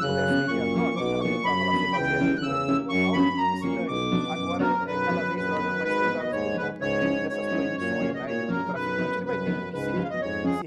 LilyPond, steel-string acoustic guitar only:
\new Staff \with { instrumentName = "Steel-string acoustic guitar" } { \time 2/4 \key b \minor \tempo 4 = 124 r8 <b cis' fis'>8 r8 <ais cis' fis'>8 | r8 <b d' fis'>8 r8 <b d' fis'>8 | r8 <cis' e' g'>8 r8 <cis' e' g'>8 | r8 <b cis' fis'>8 r8 <ais cis' fis'>8 |
r8 <b d' fis'>8 r8 <b d' fis'>8 | \key b \major r8 <b dis' fis'>8 r8 <b dis' fis'>8 | r8 <b dis' gis'>8 r8 <b dis' gis'>8 | r8 <cis' e' gis'>8 r8 <cis' e' gis'>8 |
r8 <ais cis' fis'>8 r8 <ais cis' fis'>8 | r8 <b dis' fis'>8 r8 <b dis' fis'>8 | r8 <gis cis' eis'>8 r8 <gis cis' eis'>8 | }